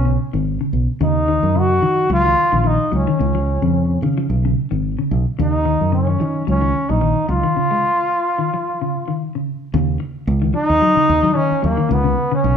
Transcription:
0.00 0.15 B1 medium
0.00 0.16 C#4 medium
0.05 0.26 C#3 medium
0.33 0.58 G#1 medium
0.33 0.53 D#3 medium
0.61 0.81 C#3 medium
0.73 0.86 B1 medium
1.01 1.38 D#2 medium
1.01 1.21 C#3 medium
1.01 1.60 D#4 medium
1.28 1.48 D#3 medium
1.43 1.78 F#2 medium
1.55 1.66 C#3 medium
1.55 2.12 F#4 loud
1.82 2.07 D#3 medium
1.82 2.03 F3 medium
2.10 2.34 C#2 medium
2.10 2.21 F#3 medium
2.10 2.68 F4 loud
2.26 2.45 D#3 medium
2.52 2.76 A#1 medium
2.52 2.61 D#3 medium
2.64 2.84 D#3 medium
2.64 2.93 D#4 medium
2.92 3.06 C#2 medium
2.92 3.03 F#3 medium
2.92 3.99 C#4 medium
3.07 3.16 D#3 medium
3.19 3.57 C#2 medium
3.19 3.30 C#3 medium
3.35 3.55 F3 medium
3.62 3.97 F2 medium
3.62 3.82 C#3 medium
4.02 4.26 C#3 medium
4.02 4.13 D#3 medium
4.18 4.37 F3 medium
4.30 4.53 B1 medium
4.45 4.64 C#3 medium
4.71 4.95 G#1 medium
4.71 4.91 D#3 medium
4.99 5.18 C#3 medium
5.11 5.24 B1 medium
5.39 5.76 D#2 loud
5.39 5.58 C#3 medium
5.39 5.91 D#4 medium
5.65 5.85 D#3 medium
5.81 6.15 F#2 medium
5.92 6.03 C#3 medium
5.92 6.44 C#4 medium
6.07 6.16 D#3 medium
6.20 6.44 D#3 medium
6.20 6.40 F3 medium
6.47 6.71 C#2 medium
6.47 6.58 F#3 medium
6.47 6.91 C#4 medium
6.62 6.81 D#3 medium
6.89 7.13 A#1 medium
6.89 6.98 F#3 medium
6.89 7.29 D#4 medium
7.01 7.21 D#3 medium
7.29 7.42 C#2 medium
7.29 7.39 F#3 medium
7.29 9.15 F4 loud
7.43 7.52 D#3 medium
7.56 7.67 C#3 medium
7.71 7.91 G#3 medium
8.38 8.49 D#3 medium
8.54 8.73 F3 medium
8.81 9.00 C#3 medium
9.08 9.27 D#3 medium
9.35 9.54 C#3 medium
9.74 9.97 D#2 loud
9.74 9.93 C#3 medium
10.00 muted clean electric guitar stroke medium
10.27 10.51 C#2 loud
10.27 muted clean electric guitar stroke medium
10.42 10.51 D#3 medium
10.54 10.74 F3 medium
10.54 11.37 D#4 loud
10.70 10.80 D#2 medium
10.82 10.92 F#3 medium
10.96 11.16 C#3 medium
10.96 muted fingered electric bass stroke soft
11.09 11.22 D#2 loud
11.23 11.47 D#3 medium
11.23 11.32 F#3 medium
11.35 11.55 D#3 medium
11.35 11.62 C#4 loud
11.52 muted fingered electric bass stroke soft
11.62 11.76 D#2 loud
11.62 11.73 F#3 medium
11.62 11.94 A#3 medium
11.77 11.86 D#3 medium
11.89 12.14 C#2 loud
11.89 12.00 C#3 medium
11.89 12.33 B3 medium
12.04 12.24 C#3 medium
12.32 12.51 C#3 medium
12.32 12.56 C#4 loud
12.44 12.56 B1 medium

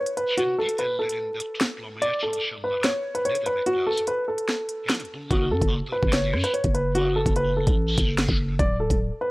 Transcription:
0.00 0.13 C#5 medium
0.06 closed hi-hat medium
0.17 0.33 B4 medium
0.17 closed hi-hat medium
0.37 0.54 F#4 loud
0.37 closed hi-hat medium
0.58 0.75 A4 medium
0.69 closed hi-hat medium
0.78 0.95 B4 medium
0.78 closed hi-hat medium
0.99 1.98 A4 medium
1.09 closed hi-hat medium
1.40 closed hi-hat medium
1.61 snare loud
1.61 closed hi-hat medium
2.02 2.18 D5 medium
2.02 closed hi-hat medium
2.23 2.39 A4 medium
2.33 closed hi-hat medium
2.64 2.80 B4 medium
2.84 3.13 C#5 medium
2.84 snare loud
2.84 closed hi-hat medium
3.15 3.23 B4 medium
3.15 closed hi-hat medium
3.25 3.42 C#5 medium
3.25 closed hi-hat medium
3.35 closed hi-hat medium
3.46 3.62 B4 medium
3.46 closed hi-hat medium
3.66 3.83 F#4 loud
3.66 closed hi-hat medium
3.86 4.03 A4 medium
3.97 closed hi-hat medium
4.07 4.24 B4 medium
4.07 closed hi-hat medium
4.28 5.27 A4 medium
4.38 closed hi-hat medium
4.49 snare medium
4.69 closed hi-hat medium
4.90 snare loud
4.90 closed hi-hat medium
4.95 closed hi-hat medium
5.00 closed hi-hat soft
5.05 closed hi-hat soft
5.31 5.53 F#1 loud
5.31 5.47 F#4 medium
5.31 kick loud
5.31 closed hi-hat medium
5.51 5.61 F#2 medium
5.51 5.68 A4 medium
5.61 5.81 F#1 loud
5.61 kick medium
5.61 closed hi-hat medium
5.92 6.09 B4 medium
6.03 6.35 F#1 loud
6.03 kick loud
6.13 6.42 C#5 medium
6.13 snare loud
6.13 closed hi-hat medium
6.33 6.43 F#2 loud
6.33 cross-stick medium
6.44 6.52 B4 medium
6.44 cross-stick medium
6.44 closed hi-hat medium
6.54 6.70 C#5 medium
6.54 closed hi-hat medium
6.64 7.23 F#1 loud
6.64 kick medium
6.64 closed hi-hat medium
6.74 6.91 B4 medium
6.74 closed hi-hat medium
6.95 7.11 F#4 loud
6.95 closed hi-hat medium
7.16 7.32 A4 medium
7.26 7.65 F#1 loud
7.26 kick loud
7.26 closed hi-hat medium
7.36 7.53 B4 medium
7.36 closed hi-hat medium
7.57 8.55 A4 medium
7.67 7.97 A1 loud
7.67 kick loud
7.67 closed hi-hat medium
7.98 8.27 F#1 loud
7.98 kick medium
7.98 closed hi-hat medium
8.18 snare loud
8.18 closed hi-hat medium
8.29 8.58 F#1 loud
8.29 kick loud
8.59 8.89 D1 loud
8.59 8.76 D5 medium
8.59 kick loud
8.59 closed hi-hat medium
8.80 8.96 A4 medium
8.90 9.10 D1 loud
8.90 kick loud
8.90 closed hi-hat medium
9.21 9.30 B4 medium

